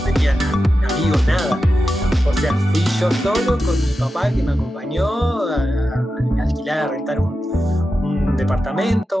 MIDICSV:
0, 0, Header, 1, 6, 480
1, 0, Start_track
1, 0, Key_signature, 2, "minor"
1, 0, Tempo, 491803
1, 1594, Time_signature, 4, 2, 24, 8
1, 8814, End_track
2, 0, Start_track
2, 0, Title_t, "String machine"
2, 0, Program_c, 0, 50
2, 0, Note_on_c, 0, 55, 78
2, 0, Note_on_c, 0, 78, 74
2, 0, Note_on_c, 0, 86, 84
2, 3477, Note_off_c, 0, 55, 0
2, 3477, Note_off_c, 0, 78, 0
2, 3477, Note_off_c, 0, 86, 0
2, 3510, Note_on_c, 0, 69, 74
2, 3510, Note_on_c, 0, 76, 69
2, 3510, Note_on_c, 0, 85, 82
2, 7313, Note_off_c, 0, 76, 0
2, 7314, Note_off_c, 0, 69, 0
2, 7314, Note_off_c, 0, 85, 0
2, 7346, Note_on_c, 0, 86, 86
2, 7347, Note_on_c, 0, 78, 70
2, 7348, Note_on_c, 0, 55, 74
2, 8814, Note_off_c, 0, 55, 0
2, 8814, Note_off_c, 0, 78, 0
2, 8814, Note_off_c, 0, 86, 0
2, 8814, End_track
3, 0, Start_track
3, 0, Title_t, "Analog polysynth"
3, 0, Program_c, 1, 90
3, 0, Note_on_c, 1, 55, 96
3, 0, Note_on_c, 1, 59, 84
3, 0, Note_on_c, 1, 62, 86
3, 0, Note_on_c, 1, 66, 102
3, 363, Note_off_c, 1, 55, 0
3, 366, Note_off_c, 1, 59, 0
3, 368, Note_off_c, 1, 62, 0
3, 371, Note_off_c, 1, 66, 0
3, 386, Note_on_c, 1, 55, 85
3, 390, Note_on_c, 1, 59, 75
3, 392, Note_on_c, 1, 62, 78
3, 395, Note_on_c, 1, 69, 90
3, 844, Note_off_c, 1, 55, 0
3, 846, Note_off_c, 1, 59, 0
3, 847, Note_off_c, 1, 62, 0
3, 848, Note_off_c, 1, 69, 0
3, 867, Note_on_c, 1, 55, 86
3, 871, Note_on_c, 1, 59, 82
3, 878, Note_on_c, 1, 62, 81
3, 882, Note_on_c, 1, 66, 97
3, 1564, Note_off_c, 1, 55, 0
3, 1566, Note_off_c, 1, 59, 0
3, 1570, Note_off_c, 1, 62, 0
3, 1572, Note_off_c, 1, 66, 0
3, 1587, Note_on_c, 1, 55, 91
3, 1592, Note_on_c, 1, 59, 89
3, 1596, Note_on_c, 1, 62, 91
3, 1603, Note_on_c, 1, 66, 109
3, 2284, Note_off_c, 1, 55, 0
3, 2287, Note_off_c, 1, 59, 0
3, 2289, Note_off_c, 1, 62, 0
3, 2292, Note_off_c, 1, 66, 0
3, 2305, Note_on_c, 1, 55, 82
3, 2309, Note_on_c, 1, 59, 74
3, 2312, Note_on_c, 1, 62, 75
3, 2314, Note_on_c, 1, 69, 90
3, 2763, Note_off_c, 1, 55, 0
3, 2765, Note_off_c, 1, 59, 0
3, 2766, Note_off_c, 1, 62, 0
3, 2767, Note_off_c, 1, 69, 0
3, 3265, Note_on_c, 1, 55, 89
3, 3267, Note_on_c, 1, 59, 82
3, 3271, Note_on_c, 1, 62, 78
3, 3273, Note_on_c, 1, 66, 103
3, 3483, Note_off_c, 1, 55, 0
3, 3484, Note_off_c, 1, 59, 0
3, 3486, Note_off_c, 1, 62, 0
3, 3487, Note_off_c, 1, 66, 0
3, 3503, Note_on_c, 1, 57, 91
3, 3508, Note_on_c, 1, 61, 83
3, 3513, Note_on_c, 1, 62, 82
3, 3518, Note_on_c, 1, 64, 98
3, 4202, Note_off_c, 1, 57, 0
3, 4205, Note_off_c, 1, 61, 0
3, 4207, Note_off_c, 1, 62, 0
3, 4210, Note_off_c, 1, 64, 0
3, 4230, Note_on_c, 1, 57, 80
3, 4234, Note_on_c, 1, 61, 70
3, 4235, Note_on_c, 1, 62, 72
3, 4237, Note_on_c, 1, 69, 85
3, 4686, Note_off_c, 1, 57, 0
3, 4687, Note_off_c, 1, 61, 0
3, 4688, Note_off_c, 1, 62, 0
3, 4689, Note_off_c, 1, 69, 0
3, 4707, Note_on_c, 1, 57, 82
3, 4710, Note_on_c, 1, 61, 78
3, 4717, Note_on_c, 1, 62, 78
3, 4724, Note_on_c, 1, 64, 89
3, 5404, Note_off_c, 1, 57, 0
3, 5406, Note_off_c, 1, 61, 0
3, 5409, Note_off_c, 1, 62, 0
3, 5413, Note_off_c, 1, 64, 0
3, 5425, Note_on_c, 1, 57, 92
3, 5431, Note_on_c, 1, 61, 83
3, 5436, Note_on_c, 1, 62, 85
3, 5440, Note_on_c, 1, 64, 105
3, 6123, Note_off_c, 1, 57, 0
3, 6126, Note_off_c, 1, 61, 0
3, 6129, Note_off_c, 1, 62, 0
3, 6131, Note_off_c, 1, 64, 0
3, 6152, Note_on_c, 1, 57, 77
3, 6154, Note_on_c, 1, 61, 75
3, 6157, Note_on_c, 1, 62, 70
3, 6160, Note_on_c, 1, 69, 88
3, 6607, Note_off_c, 1, 57, 0
3, 6608, Note_off_c, 1, 61, 0
3, 6609, Note_off_c, 1, 62, 0
3, 6611, Note_off_c, 1, 69, 0
3, 6630, Note_on_c, 1, 57, 82
3, 6635, Note_on_c, 1, 61, 75
3, 6640, Note_on_c, 1, 62, 75
3, 6646, Note_on_c, 1, 64, 94
3, 7326, Note_off_c, 1, 57, 0
3, 7328, Note_off_c, 1, 61, 0
3, 7331, Note_off_c, 1, 62, 0
3, 7334, Note_off_c, 1, 64, 0
3, 7348, Note_on_c, 1, 55, 93
3, 7353, Note_on_c, 1, 59, 81
3, 7356, Note_on_c, 1, 62, 84
3, 7362, Note_on_c, 1, 66, 96
3, 8044, Note_off_c, 1, 55, 0
3, 8047, Note_off_c, 1, 59, 0
3, 8049, Note_off_c, 1, 62, 0
3, 8052, Note_off_c, 1, 66, 0
3, 8070, Note_on_c, 1, 55, 76
3, 8072, Note_on_c, 1, 59, 74
3, 8074, Note_on_c, 1, 62, 74
3, 8077, Note_on_c, 1, 69, 89
3, 8525, Note_off_c, 1, 55, 0
3, 8527, Note_off_c, 1, 59, 0
3, 8528, Note_off_c, 1, 62, 0
3, 8529, Note_off_c, 1, 69, 0
3, 8546, Note_on_c, 1, 55, 85
3, 8550, Note_on_c, 1, 59, 78
3, 8556, Note_on_c, 1, 62, 78
3, 8561, Note_on_c, 1, 66, 90
3, 8814, Note_off_c, 1, 55, 0
3, 8814, Note_off_c, 1, 59, 0
3, 8814, Note_off_c, 1, 62, 0
3, 8814, Note_off_c, 1, 66, 0
3, 8814, End_track
4, 0, Start_track
4, 0, Title_t, "Fingered electric bass"
4, 0, Program_c, 2, 33
4, 44, Note_on_c, 2, 28, 95
4, 111, Note_off_c, 2, 28, 0
4, 282, Note_on_c, 2, 28, 86
4, 351, Note_off_c, 2, 28, 0
4, 393, Note_on_c, 2, 38, 87
4, 473, Note_off_c, 2, 38, 0
4, 525, Note_on_c, 2, 43, 104
4, 632, Note_on_c, 2, 28, 81
4, 647, Note_off_c, 2, 43, 0
4, 713, Note_off_c, 2, 28, 0
4, 1005, Note_on_c, 2, 43, 77
4, 1072, Note_off_c, 2, 43, 0
4, 1244, Note_on_c, 2, 45, 85
4, 1311, Note_off_c, 2, 45, 0
4, 1590, Note_on_c, 2, 40, 94
4, 1882, Note_off_c, 2, 40, 0
4, 1963, Note_on_c, 2, 28, 103
4, 2031, Note_off_c, 2, 28, 0
4, 2203, Note_on_c, 2, 28, 82
4, 2271, Note_off_c, 2, 28, 0
4, 2313, Note_on_c, 2, 38, 89
4, 2393, Note_off_c, 2, 38, 0
4, 2443, Note_on_c, 2, 43, 101
4, 2791, Note_off_c, 2, 43, 0
4, 2791, Note_on_c, 2, 45, 101
4, 3082, Note_off_c, 2, 45, 0
4, 3401, Note_on_c, 2, 38, 84
4, 3470, Note_off_c, 2, 38, 0
4, 3514, Note_on_c, 2, 35, 91
4, 3803, Note_off_c, 2, 35, 0
4, 3883, Note_on_c, 2, 47, 89
4, 3951, Note_off_c, 2, 47, 0
4, 4122, Note_on_c, 2, 47, 77
4, 4190, Note_off_c, 2, 47, 0
4, 4232, Note_on_c, 2, 33, 79
4, 4312, Note_off_c, 2, 33, 0
4, 4362, Note_on_c, 2, 38, 90
4, 4473, Note_on_c, 2, 47, 73
4, 4487, Note_off_c, 2, 38, 0
4, 4553, Note_off_c, 2, 47, 0
4, 4843, Note_on_c, 2, 38, 74
4, 4911, Note_off_c, 2, 38, 0
4, 5082, Note_on_c, 2, 40, 76
4, 5150, Note_off_c, 2, 40, 0
4, 5432, Note_on_c, 2, 35, 89
4, 5722, Note_off_c, 2, 35, 0
4, 5801, Note_on_c, 2, 47, 86
4, 5870, Note_off_c, 2, 47, 0
4, 6043, Note_on_c, 2, 47, 76
4, 6111, Note_off_c, 2, 47, 0
4, 6152, Note_on_c, 2, 33, 84
4, 6233, Note_off_c, 2, 33, 0
4, 6283, Note_on_c, 2, 38, 94
4, 6351, Note_off_c, 2, 38, 0
4, 7004, Note_on_c, 2, 42, 70
4, 7071, Note_off_c, 2, 42, 0
4, 7353, Note_on_c, 2, 40, 87
4, 7643, Note_off_c, 2, 40, 0
4, 7723, Note_on_c, 2, 28, 90
4, 7791, Note_off_c, 2, 28, 0
4, 7965, Note_on_c, 2, 28, 81
4, 8032, Note_off_c, 2, 28, 0
4, 8077, Note_on_c, 2, 38, 84
4, 8155, Note_off_c, 2, 38, 0
4, 8203, Note_on_c, 2, 43, 95
4, 8313, Note_on_c, 2, 28, 77
4, 8328, Note_off_c, 2, 43, 0
4, 8393, Note_off_c, 2, 28, 0
4, 8682, Note_on_c, 2, 43, 73
4, 8750, Note_off_c, 2, 43, 0
4, 8814, End_track
5, 0, Start_track
5, 0, Title_t, "Muted fingered electric bass strokes"
5, 3273, Note_on_c, 9, 29, 42
5, 3370, Note_off_c, 9, 29, 0
5, 8814, End_track
6, 0, Start_track
6, 0, Title_t, "Drums"
6, 49, Note_on_c, 9, 54, 54
6, 147, Note_off_c, 9, 54, 0
6, 153, Note_on_c, 9, 36, 112
6, 155, Note_on_c, 9, 38, 108
6, 250, Note_off_c, 9, 36, 0
6, 252, Note_off_c, 9, 38, 0
6, 392, Note_on_c, 9, 54, 83
6, 393, Note_on_c, 9, 46, 98
6, 490, Note_off_c, 9, 46, 0
6, 490, Note_off_c, 9, 54, 0
6, 519, Note_on_c, 9, 63, 58
6, 523, Note_on_c, 9, 76, 90
6, 525, Note_on_c, 9, 54, 59
6, 616, Note_off_c, 9, 63, 0
6, 620, Note_off_c, 9, 76, 0
6, 622, Note_off_c, 9, 54, 0
6, 632, Note_on_c, 9, 36, 114
6, 730, Note_off_c, 9, 36, 0
6, 871, Note_on_c, 9, 46, 104
6, 873, Note_on_c, 9, 54, 96
6, 969, Note_off_c, 9, 46, 0
6, 971, Note_off_c, 9, 54, 0
6, 1009, Note_on_c, 9, 54, 53
6, 1106, Note_off_c, 9, 54, 0
6, 1111, Note_on_c, 9, 36, 113
6, 1113, Note_on_c, 9, 38, 122
6, 1209, Note_off_c, 9, 36, 0
6, 1210, Note_off_c, 9, 38, 0
6, 1247, Note_on_c, 9, 63, 93
6, 1345, Note_off_c, 9, 63, 0
6, 1352, Note_on_c, 9, 46, 102
6, 1353, Note_on_c, 9, 54, 90
6, 1449, Note_off_c, 9, 46, 0
6, 1451, Note_off_c, 9, 54, 0
6, 1471, Note_on_c, 9, 63, 60
6, 1479, Note_on_c, 9, 64, 77
6, 1481, Note_on_c, 9, 54, 52
6, 1481, Note_on_c, 9, 76, 87
6, 1569, Note_off_c, 9, 63, 0
6, 1576, Note_off_c, 9, 64, 0
6, 1579, Note_off_c, 9, 54, 0
6, 1579, Note_off_c, 9, 76, 0
6, 1590, Note_on_c, 9, 36, 111
6, 1688, Note_off_c, 9, 36, 0
6, 1831, Note_on_c, 9, 54, 102
6, 1832, Note_on_c, 9, 46, 104
6, 1832, Note_on_c, 9, 76, 71
6, 1929, Note_off_c, 9, 54, 0
6, 1930, Note_off_c, 9, 46, 0
6, 1930, Note_off_c, 9, 76, 0
6, 1954, Note_on_c, 9, 54, 55
6, 2051, Note_off_c, 9, 54, 0
6, 2070, Note_on_c, 9, 36, 111
6, 2073, Note_on_c, 9, 38, 114
6, 2167, Note_off_c, 9, 36, 0
6, 2171, Note_off_c, 9, 38, 0
6, 2310, Note_on_c, 9, 54, 93
6, 2311, Note_on_c, 9, 46, 101
6, 2407, Note_off_c, 9, 54, 0
6, 2409, Note_off_c, 9, 46, 0
6, 2441, Note_on_c, 9, 76, 85
6, 2442, Note_on_c, 9, 63, 58
6, 2445, Note_on_c, 9, 54, 61
6, 2539, Note_off_c, 9, 76, 0
6, 2540, Note_off_c, 9, 63, 0
6, 2543, Note_off_c, 9, 54, 0
6, 2550, Note_on_c, 9, 54, 37
6, 2648, Note_off_c, 9, 54, 0
6, 2682, Note_on_c, 9, 46, 62
6, 2780, Note_off_c, 9, 46, 0
6, 2786, Note_on_c, 9, 54, 107
6, 2792, Note_on_c, 9, 46, 102
6, 2793, Note_on_c, 9, 38, 62
6, 2883, Note_off_c, 9, 54, 0
6, 2889, Note_off_c, 9, 46, 0
6, 2891, Note_off_c, 9, 38, 0
6, 2918, Note_on_c, 9, 54, 49
6, 3016, Note_off_c, 9, 54, 0
6, 3033, Note_on_c, 9, 38, 121
6, 3037, Note_on_c, 9, 54, 37
6, 3130, Note_off_c, 9, 38, 0
6, 3134, Note_off_c, 9, 54, 0
6, 3162, Note_on_c, 9, 63, 83
6, 3260, Note_off_c, 9, 63, 0
6, 3270, Note_on_c, 9, 46, 98
6, 3275, Note_on_c, 9, 54, 92
6, 3367, Note_off_c, 9, 46, 0
6, 3372, Note_off_c, 9, 54, 0
6, 3390, Note_on_c, 9, 54, 49
6, 3400, Note_on_c, 9, 64, 74
6, 3400, Note_on_c, 9, 76, 90
6, 3401, Note_on_c, 9, 63, 59
6, 3487, Note_off_c, 9, 54, 0
6, 3498, Note_off_c, 9, 64, 0
6, 3498, Note_off_c, 9, 76, 0
6, 3499, Note_off_c, 9, 63, 0
6, 3511, Note_on_c, 9, 49, 78
6, 3608, Note_off_c, 9, 49, 0
6, 8814, End_track
0, 0, End_of_file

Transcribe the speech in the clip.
tenía amigos, nada. O sea, fui yo solo con mi papá que me acompañó a, alquilar, a rentar un, un, departamento,